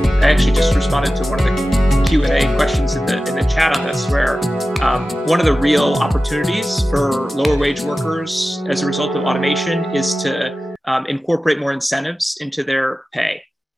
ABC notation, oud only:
X:1
M:4/4
L:1/16
Q:"Swing 16ths" 1/4=89
K:F#m
V:1 name="Oud" clef=bass
F, C2 E, F, z3 F, C F, C2 E, F, z | z16 | z16 | z16 |]